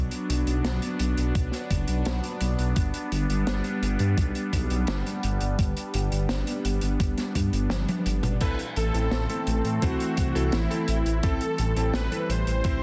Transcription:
Already playing: analog synth pad F#3 B3 D4
0.11 closed hi-hat
0.29 detuned saw bass B1, closed hi-hat
0.47 detuned saw bass B1, closed hi-hat
0.65 detuned saw bass B1, snare, closed hi-hat
0.82 closed hi-hat
0.99 detuned saw bass B1, closed hi-hat
1.17 detuned saw bass B1, closed hi-hat
1.35 detuned saw bass B1, kick, closed hi-hat
1.52 snare, closed hi-hat
1.71 detuned saw bass F#1, kick, closed hi-hat
1.88 detuned saw bass B1, closed hi-hat
2.05 detuned saw bass B1, snare, closed hi-hat
2.24 closed hi-hat
2.41 detuned saw bass B1, closed hi-hat
2.59 detuned saw bass B1, closed hi-hat
2.76 detuned saw bass G1, analog synth pad G3, kick, closed hi-hat
2.94 closed hi-hat
3.12 detuned saw bass G1, closed hi-hat
3.29 detuned saw bass G1, closed hi-hat
3.47 detuned saw bass G1, snare, closed hi-hat
3.64 closed hi-hat
3.82 detuned saw bass G1, closed hi-hat
3.99 detuned saw bass G2, closed hi-hat
4.18 detuned saw bass B1, kick, closed hi-hat
4.35 closed hi-hat
4.53 detuned saw bass B1, kick, closed hi-hat
4.70 detuned saw bass B1, closed hi-hat
4.87 detuned saw bass G1, snare, closed hi-hat
5.06 closed hi-hat
5.23 detuned saw bass G1, closed hi-hat
5.41 detuned saw bass G1, closed hi-hat
5.59 detuned saw bass G1, kick, closed hi-hat
5.77 closed hi-hat
5.94 detuned saw bass G1, closed hi-hat
6.12 detuned saw bass G1, closed hi-hat
6.29 detuned saw bass G1, snare, closed hi-hat
6.47 closed hi-hat
6.65 detuned saw bass G1, closed hi-hat
6.81 detuned saw bass G1, closed hi-hat
7.00 detuned saw bass G1, kick, closed hi-hat
7.18 snare, closed hi-hat
7.35 detuned saw bass G2, kick, closed hi-hat
7.53 detuned saw bass G1, closed hi-hat
7.70 detuned saw bass G1, snare, closed hi-hat, high tom
7.88 closed hi-hat, high tom
8.06 detuned saw bass G1, closed hi-hat
8.23 detuned saw bass G1, closed hi-hat, mid tom
8.41 detuned saw bass A1, analog synth pad E3 A3 C4, electric grand piano C4 E4 A4, supersaw synth B4, kick, closed hi-hat, crash
8.59 closed hi-hat
8.76 detuned saw bass A1, supersaw synth A4, closed hi-hat
8.94 detuned saw bass A1, electric grand piano C4 E4 A4, closed hi-hat
9.11 detuned saw bass A1, snare, closed hi-hat
9.29 electric grand piano C4 E4 A4, closed hi-hat
9.47 detuned saw bass A1, closed hi-hat
9.65 detuned saw bass A2, closed hi-hat
9.82 detuned saw bass C2, electric grand piano C4 E4 C5, supersaw synth F#4, kick, closed hi-hat
10.00 closed hi-hat
10.17 detuned saw bass C2, kick, closed hi-hat
10.35 detuned saw bass C2, electric grand piano C4 E4 A4, closed hi-hat
10.52 detuned saw bass A1, supersaw synth E4, snare, closed hi-hat
10.71 electric grand piano C4 E4 A4, closed hi-hat
10.88 detuned saw bass A1, closed hi-hat
11.06 detuned saw bass A1, closed hi-hat
11.23 detuned saw bass A1, analog synth pad G3, electric grand piano C4 E4 A4, supersaw synth A4, kick, closed hi-hat
11.41 closed hi-hat
11.58 detuned saw bass A1, closed hi-hat
11.76 detuned saw bass A1, electric grand piano C4 E4 A4, closed hi-hat
11.94 detuned saw bass A1, supersaw synth B4, snare, closed hi-hat
12.12 electric grand piano C4 E4 A4, closed hi-hat
12.29 detuned saw bass A1, supersaw synth C5, closed hi-hat
12.47 detuned saw bass A1, closed hi-hat
12.64 detuned saw bass A1, electric grand piano C4 E4 C5, kick, closed hi-hat

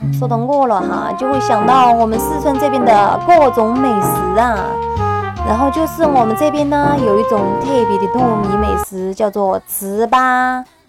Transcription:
0.00 upright bass C#3
0.13 closed hi-hat
0.53 closed hi-hat
0.79 grand piano D#3 G#3 C#4 F4
0.93 muted trumpet F4, closed hi-hat
1.21 muted trumpet G#4
1.32 upright bass A#1, ride
1.60 grand piano F3 A#3 D#4 G#4
1.73 upright bass D2, hi-hat pedal, ride
2.00 ride
2.12 upright bass C2, grand piano D3 G3 C4 G4, muted trumpet A#4, hi-hat pedal, ride
2.41 muted trumpet A#4
2.53 upright bass A#1, muted trumpet G#4, ride
2.81 grand piano D#3 G#3 D4 G4, muted trumpet G4
2.94 upright bass F1, muted trumpet F4, hi-hat pedal, ride
3.21 ride
3.34 upright bass G#1, muted trumpet F4, ride
3.75 upright bass A#1, muted trumpet G#4, ride
4.01 grand piano C3 F3 A#3 D#4
4.15 upright bass C2, hi-hat pedal, ride
4.41 ride
4.51 upright bass D2, muted trumpet A4
4.56 muted trumpet A#4, hi-hat pedal, ride
4.82 ride
4.96 upright bass G2, muted trumpet G#4, ride
5.22 muted trumpet G4
5.36 upright bass D#2, muted trumpet F4, ride
5.75 upright bass D2, hi-hat pedal, ride
6.02 grand piano D3 G3 C4 F4, muted upright bass stroke, kick, ride
6.16 upright bass A#1, muted trumpet G4, ride
6.56 upright bass C2, hi-hat pedal, ride
6.83 grand piano C3 F3 A#3 D#4, muted trumpet D5
6.96 upright bass G#1, muted trumpet C5, hi-hat pedal, ride
7.23 ride
7.36 upright bass A#1, grand piano D3 G3 C4 F4, muted trumpet A#4, ride
7.64 muted trumpet A#4, snare
7.76 upright bass G#1, hi-hat pedal, ride
8.16 upright bass C2, grand piano F3 A#3 D#4 G#4, muted trumpet F4, ride
8.44 muted trumpet G#4, kick, ride
8.57 upright bass D2

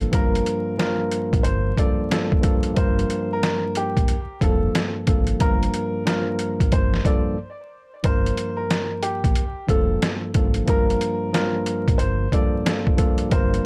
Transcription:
Already playing: tine electric piano G2 F3 A#3 A4
0.12 fingered electric bass G1, tine electric piano G2 F3 A#3 A#4, upright piano A#4, kick, closed hi-hat
0.35 closed hi-hat
0.46 closed hi-hat
0.77 tine electric piano G2 F3 A#3 A#4, snare, closed hi-hat
1.12 closed hi-hat
1.33 fingered electric bass A#1, kick, closed hi-hat
1.43 fingered electric bass G1, upright piano C5, closed hi-hat
1.77 tine electric piano G2 F3 A#3 A4, upright piano D5, kick, closed hi-hat
2.10 tine electric piano G2 F3 A#3 A4, snare, closed hi-hat
2.32 kick
2.41 tine electric piano G2 F3 A#3 A4, kick, closed hi-hat
2.63 closed hi-hat
2.75 fingered electric bass G1, tine electric piano G2 F3 A#3 A#4, upright piano C5, kick, closed hi-hat
2.99 closed hi-hat
3.10 closed hi-hat
3.33 upright piano A#4
3.43 snare, closed hi-hat
3.75 upright piano G4, closed hi-hat
3.97 fingered electric bass A#1, kick, closed hi-hat
4.08 closed hi-hat
4.40 fingered electric bass F1, tine electric piano G2 F3 A#3 A4, upright piano A4, kick, closed hi-hat
4.75 snare, closed hi-hat
5.06 fingered electric bass G#1, tine electric piano G2 F3 A#3 A4, kick, closed hi-hat
5.27 closed hi-hat
5.39 fingered electric bass G1, tine electric piano G2 F3 A#3 A#4, upright piano A#4, kick, closed hi-hat
5.63 closed hi-hat
5.74 closed hi-hat
6.05 tine electric piano G2 F3 A#3 A#4, snare, closed hi-hat
6.39 closed hi-hat
6.60 fingered electric bass A#1, kick, closed hi-hat
6.72 fingered electric bass G1, upright piano C5, kick, closed hi-hat
6.94 snare
7.04 tine electric piano G2 F3 A#3 A4, upright piano D5, kick, closed hi-hat
8.02 fingered electric bass G1, tine electric piano G2 F3 A#3 A#4, upright piano C5, kick, closed hi-hat
8.26 closed hi-hat
8.37 closed hi-hat
8.57 upright piano A#4
8.71 snare, closed hi-hat
9.02 upright piano G4, closed hi-hat
9.24 fingered electric bass A#1, kick, closed hi-hat
9.35 closed hi-hat
9.68 fingered electric bass F1, tine electric piano G2 F3 A#3 A4, upright piano A4, kick, closed hi-hat
10.02 snare, closed hi-hat
10.34 fingered electric bass G#1, tine electric piano G2 F3 A#3 A4, kick, closed hi-hat
10.54 closed hi-hat
10.67 fingered electric bass G1, tine electric piano G2 F3 A#3 A#4, upright piano A#4, kick, closed hi-hat
10.90 closed hi-hat
11.01 closed hi-hat
11.32 tine electric piano G2 F3 A#3 A#4, snare, closed hi-hat
11.66 closed hi-hat
11.88 fingered electric bass A#1, kick, closed hi-hat
11.98 fingered electric bass G1, upright piano C5, closed hi-hat
12.31 tine electric piano G2 F3 A#3 A4, upright piano D5, kick, closed hi-hat
12.65 tine electric piano G2 F3 A#3 A4, snare, closed hi-hat
12.87 kick
12.96 tine electric piano G2 F3 A#3 A4, kick, closed hi-hat
13.18 closed hi-hat
13.30 fingered electric bass G1, tine electric piano G2 F3 A#3 A#4, upright piano C5, kick, closed hi-hat
13.54 closed hi-hat

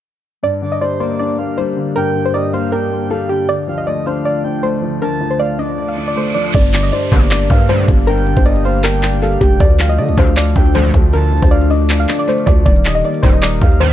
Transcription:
0.43 grand piano G2, ambient pad G2 D3 A#3 G4, synth pluck D5
0.62 grand piano D3, soft synth lead D5
0.72 synth pluck D#5
0.81 grand piano G3, soft synth lead C5, synth pluck D5
1.00 grand piano A#3, synth pluck C5, soft synth lead D5
1.19 grand piano D4, synth pluck D5
1.39 grand piano A#3, soft synth lead F5
1.58 grand piano G3, synth pluck C5
1.77 grand piano D3
1.96 grand piano G2, synth pluck A#4, soft synth lead G5
2.15 grand piano D3
2.25 synth pluck C5
2.34 grand piano G3, synth pluck D5, soft synth lead D#5
2.53 grand piano A#3, synth pluck C5, soft synth lead F5
2.72 grand piano D4, synth pluck A#4, soft synth lead G5
2.91 grand piano A#3
3.10 grand piano G3, synth pluck A4, soft synth lead F5
3.29 grand piano D3, synth pluck G4, soft synth lead G5
3.48 ambient pad D2 A3 F4, grand piano D3, synth pluck D5
3.68 grand piano F3, soft synth lead F5
3.78 synth pluck D#5
3.87 grand piano A3, synth pluck D5, soft synth lead D#5
4.06 grand piano D4, synth pluck C5, soft synth lead F5
4.25 grand piano D5, synth pluck D5
4.44 grand piano D4, soft synth lead G5
4.63 grand piano A3, synth pluck C5
4.82 grand piano F3
5.01 grand piano D3, synth pluck A#4, soft synth lead A5
5.21 grand piano F3
5.31 synth pluck C5
5.39 grand piano A3, synth pluck D5, soft synth lead F5
5.59 grand piano D4, soft synth lead D5, synth pluck D#5
5.78 grand piano D5, reverse cymbal
5.88 synth pluck F5
5.97 grand piano D4
6.08 synth pluck D5
6.16 grand piano A3, synth pluck C5
6.35 grand piano F3, synth pluck D5
6.54 808-style bass G1, grand piano G2, ambient pad G3 G4 A#4 D5, synth pluck D5, kick, closed hi-hat, crash, downlifter
6.65 closed hi-hat
6.73 grand piano D3, soft synth lead D5, clap, closed hi-hat
6.83 synth pluck D#5, closed hi-hat
6.93 grand piano G3, soft synth lead C5, synth pluck D5, closed hi-hat
7.03 closed hi-hat
7.12 808-style bass G1, analog polysynth A#1 G2 D3, grand piano A#3, synth pluck C5, soft synth lead D5, kick, closed hi-hat
7.31 grand piano D4, synth pluck D5, clap, closed hi-hat
7.41 closed hi-hat
7.50 808-style bass G2, grand piano A#3, soft synth lead F5, kick, closed hi-hat
7.60 closed hi-hat
7.69 analog polysynth A#1 G2 D3, grand piano G3, synth pluck C5, closed hi-hat
7.79 closed hi-hat
7.88 808-style bass G1, grand piano D3, kick, closed hi-hat
8.07 grand piano G2, synth pluck A#4, soft synth lead G5, closed hi-hat
8.18 closed hi-hat
8.26 grand piano D3, closed hi-hat
8.37 808-style bass G1, synth pluck C5, kick, closed hi-hat
8.46 grand piano G3, synth pluck D5, soft synth lead D#5, closed hi-hat
8.56 closed hi-hat
8.65 grand piano A#3, synth pluck C5, soft synth lead F5, open hi-hat
8.84 grand piano D4, synth pluck A#4, soft synth lead G5, clap, closed hi-hat
8.94 closed hi-hat
9.03 grand piano A#3, clap, closed hi-hat
9.13 closed hi-hat
9.22 grand piano G3, synth pluck A4, soft synth lead F5, closed hi-hat
9.32 closed hi-hat
9.41 808-style bass F1, grand piano D3, synth pluck G4, soft synth lead G5, kick, closed hi-hat
9.60 808-style bass D2, grand piano D3, ambient pad D3 D4 F4 A4, synth pluck D5, kick, closed hi-hat
9.70 closed hi-hat
9.79 grand piano F3, soft synth lead F5, clap, closed hi-hat
9.89 synth pluck D#5, closed hi-hat
9.98 808-style bass D3, grand piano A3, synth pluck D5, soft synth lead D#5, closed hi-hat
10.09 808-style bass D2, closed hi-hat
10.18 analog polysynth A1 F2 D3, 808-style bass D2, grand piano D4, synth pluck C5, soft synth lead F5, kick, closed hi-hat
10.37 grand piano D5, synth pluck D5, clap, closed hi-hat
10.47 closed hi-hat
10.56 808-style bass D2, grand piano D4, soft synth lead G5, kick, closed hi-hat
10.66 closed hi-hat
10.74 analog polysynth A1 F2 D3, grand piano A3, synth pluck C5, closed hi-hat
10.85 closed hi-hat
10.94 808-style bass D2, grand piano F3, kick, closed hi-hat
11.13 grand piano D3, synth pluck A#4, soft synth lead A5, closed hi-hat
11.23 closed hi-hat
11.32 grand piano F3, closed hi-hat
11.37 closed hi-hat
11.42 808-style bass D2, synth pluck C5, kick, closed hi-hat
11.47 closed hi-hat
11.51 grand piano A3, synth pluck D5, soft synth lead F5, closed hi-hat
11.61 closed hi-hat
11.70 grand piano D4, soft synth lead D5, synth pluck D#5, open hi-hat
11.89 grand piano D5, clap, closed hi-hat
12.00 synth pluck F5, closed hi-hat
12.09 grand piano D4, clap, closed hi-hat
12.19 synth pluck D5, closed hi-hat
12.27 grand piano A3, synth pluck C5, closed hi-hat
12.38 closed hi-hat
12.46 808-style bass D2, grand piano F3, synth pluck D5, kick, closed hi-hat
12.66 808-style bass D#1, grand piano D#3, ambient pad D#3 D#4 G4 A#4, synth pluck D5, kick, closed hi-hat
12.76 closed hi-hat
12.85 grand piano G3, soft synth lead D#5, clap, closed hi-hat
12.95 synth pluck D#5, closed hi-hat
13.04 grand piano A#3, soft synth lead D5, synth pluck D5, closed hi-hat
13.14 closed hi-hat
13.23 808-style bass D#1, analog polysynth A#1 G2 D#3, grand piano D#4, synth pluck C5, soft synth lead D#5, kick, closed hi-hat
13.42 grand piano A#4, synth pluck D5, clap, closed hi-hat
13.53 closed hi-hat
13.62 808-style bass D#2, grand piano D#4, soft synth lead F5, kick, closed hi-hat
13.72 closed hi-hat
13.80 analog polysynth A#1 G2 D#3, grand piano A#3, synth pluck C5, closed hi-hat

